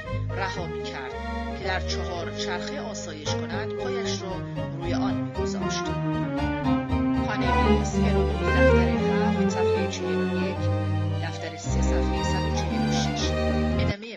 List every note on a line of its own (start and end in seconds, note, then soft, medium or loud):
0.05 0.46 G#1 medium
0.05 0.14 C5 medium
0.31 0.51 C4 medium
0.31 0.57 A#4 medium
0.31 0.51 C5 medium
0.31 0.50 D#5 medium
0.57 0.99 D#2 medium
0.57 1.10 G#4 medium
0.83 1.03 C4 medium
0.83 1.04 C5 medium
0.83 1.03 D#5 soft
1.09 1.60 C#2 medium
1.09 1.59 A#3 medium
1.09 1.50 A#4 medium
1.09 1.60 C#5 soft
1.09 1.59 F5 medium
1.50 1.56 G#4 medium
1.62 2.18 D#2 medium
1.62 2.16 A#3 soft
1.62 1.71 G4 medium
1.62 2.17 C#5 soft
1.62 2.16 D#5 medium
1.90 2.17 G4 medium
2.17 3.04 G#1 soft
2.17 3.05 G#3 medium
2.17 2.99 G#4 medium
2.17 3.06 C5 soft
2.17 3.04 D#5 soft
3.25 3.34 G#1 medium
3.25 3.50 A#3 medium
3.25 3.34 A#4 medium
3.25 3.34 C5 medium
3.25 3.34 D#5 soft
3.25 3.34 G#5 medium
3.51 3.60 G#1 medium
3.51 3.78 G#3 medium
3.51 3.78 G#4 medium
3.51 3.60 C5 soft
3.51 3.60 D#5 soft
3.51 3.59 G#5 soft
3.78 3.87 G#1 medium
3.78 4.17 G3 medium
3.78 4.18 G4 medium
3.78 3.86 C5 soft
3.78 3.86 D#5 soft
3.78 3.87 G#5 soft
4.04 4.14 G#1 soft
4.04 4.12 C5 soft
4.04 4.12 D#5 soft
4.04 4.13 G#5 soft
4.18 4.31 F3 medium
4.18 4.24 F4 medium
4.30 4.40 G1 medium
4.30 4.57 D#3 medium
4.30 4.39 D#4 medium
4.30 4.38 C#5 medium
4.30 4.39 D#5 medium
4.30 4.38 A#5 medium
4.56 4.66 G1 medium
4.56 4.83 C#3 medium
4.56 4.66 C#4 medium
4.56 4.65 C#5 medium
4.56 4.65 D#5 medium
4.56 4.64 A#5 medium
4.81 4.92 G#1 medium
4.81 5.35 C3 medium
4.81 5.35 C4 medium
4.81 4.92 C5 medium
4.81 4.92 D#5 medium
4.81 4.89 G#5 medium
5.08 5.18 G#1 medium
5.08 5.18 C5 medium
5.08 5.17 D#5 soft
5.08 5.16 G#5 soft
5.35 5.44 D#2 medium
5.35 5.61 G3 medium
5.35 5.45 G4 medium
5.35 5.44 D#5 medium
5.35 5.43 A#5 medium
5.61 5.69 D#2 medium
5.61 5.87 F3 medium
5.61 5.87 F4 medium
5.61 5.70 D#5 medium
5.61 5.69 A#5 medium
5.86 5.95 D#2 medium
5.86 6.25 D#3 medium
5.86 6.26 D#4 medium
5.86 5.96 D#5 medium
5.86 5.94 A#5 medium
6.12 6.21 D#2 medium
6.12 6.23 D#5 medium
6.12 6.20 A#5 soft
6.27 6.39 C#3 medium
6.27 6.39 C#4 medium
6.38 6.47 D2 medium
6.38 6.64 D3 medium
6.38 6.64 D4 loud
6.38 6.46 F5 medium
6.38 6.46 G#5 medium
6.38 6.46 A#5 medium
6.64 6.73 D2 medium
6.64 6.89 C3 medium
6.64 6.88 C4 medium
6.64 6.73 F5 medium
6.64 6.73 G#5 medium
6.64 6.72 A#5 medium
6.89 6.98 D#2 medium
6.89 7.40 C3 medium
6.89 7.40 C4 medium
6.89 6.99 D#5 medium
6.89 6.98 G5 medium
6.89 6.97 A#5 medium
7.15 7.24 D#2 medium
7.15 7.24 D#5 medium
7.15 7.24 G5 medium
7.15 7.23 A#5 medium
7.41 7.87 D2 medium
7.41 7.67 B3 loud
7.41 7.67 B4 loud
7.41 7.53 B4 medium
7.41 7.53 F5 medium
7.41 7.53 B5 medium
7.54 7.67 D5 medium
7.54 7.67 G5 medium
7.66 7.93 G#3 medium
7.66 7.74 G#4 loud
7.66 7.80 B4 medium
7.66 7.79 F5 medium
7.66 7.80 B5 medium
7.80 7.93 D5 medium
7.80 7.92 G5 medium
7.80 7.93 G5 medium
7.91 8.38 D2 medium
7.91 8.31 G3 medium
7.91 8.30 G4 medium
7.91 8.04 B4 medium
7.91 8.04 F5 medium
7.91 8.05 B5 medium
8.05 8.18 D5 medium
8.05 8.18 G5 medium
8.05 8.19 G5 medium
8.17 8.31 B4 medium
8.17 8.31 F5 medium
8.17 8.31 B5 medium
8.31 8.44 F3 medium
8.31 8.44 F4 loud
8.31 8.44 D5 medium
8.31 8.44 G5 medium
8.43 8.90 D#2 loud
8.43 8.70 C4 loud
8.43 8.57 G4 medium
8.43 8.70 C5 loud
8.43 8.56 D#5 medium
8.43 8.56 C6 medium
8.56 8.71 C5 medium
8.56 8.69 G5 medium
8.69 8.96 A#3 loud
8.69 8.83 G4 medium
8.69 8.96 A#4 loud
8.69 8.84 D#5 medium
8.69 8.84 C6 medium
8.84 8.97 C5 medium
8.84 8.97 G5 medium
8.96 9.43 F2 medium
8.96 9.36 G#3 medium
8.96 9.35 G#4 loud
8.96 9.09 G#4 medium
8.96 9.09 D5 medium
8.96 9.08 G#5 medium
9.09 9.23 C5 medium
9.09 9.22 F5 medium
9.22 9.36 G#4 medium
9.22 9.36 D5 medium
9.22 9.35 G#5 medium
9.36 9.49 G3 medium
9.36 9.49 G4 medium
9.36 9.48 C5 medium
9.36 9.49 F5 medium
9.48 10.52 F#2 medium
9.48 9.57 A3 medium
9.48 9.75 A4 loud
9.48 9.98 C5 medium
9.48 9.98 D#5 medium
9.48 9.98 A5 medium
9.74 9.83 G3 medium
9.74 9.82 G4 medium
10.01 10.41 F#3 medium
10.01 10.42 F#4 medium
10.01 10.55 C5 medium
10.01 10.55 D#5 medium
10.01 10.55 A5 medium
10.43 10.56 D3 medium
10.43 10.57 D4 medium
10.56 11.44 G2 medium
10.56 11.11 D#3 medium
10.56 11.10 D#4 medium
10.56 11.09 C5 medium
10.56 11.09 D#5 medium
10.56 11.08 G5 medium
11.09 11.43 B4 medium
11.09 11.44 D5 medium
11.09 11.35 G5 medium
11.37 11.64 F5 medium
11.64 12.13 C2 medium
11.64 12.13 C3 medium
11.64 12.65 G3 medium
11.64 12.65 D#4 medium
11.64 12.65 G4 medium
11.64 12.65 C5 medium
12.16 12.69 D#2 medium
12.16 12.53 A#5 loud
12.57 12.69 G#5 medium
12.68 13.21 D2 medium
12.68 12.77 B3 medium
12.68 13.21 D4 medium
12.68 13.21 F4 medium
12.68 13.21 B4 medium
12.68 13.07 G5 loud
12.95 13.03 C4 medium
13.09 13.21 F5 loud
13.20 13.72 D#2 medium
13.20 13.73 D#2 medium
13.20 13.29 D#4 medium
13.20 13.71 G4 medium
13.20 13.72 G4 medium
13.20 13.71 C5 medium
13.20 13.71 D#5 medium
13.48 13.56 D4 medium
13.72 13.91 F1 medium
13.72 13.91 F2 medium
13.72 13.91 C4 medium
13.72 13.91 F4 medium
13.72 13.91 G#4 medium
13.72 13.91 C5 medium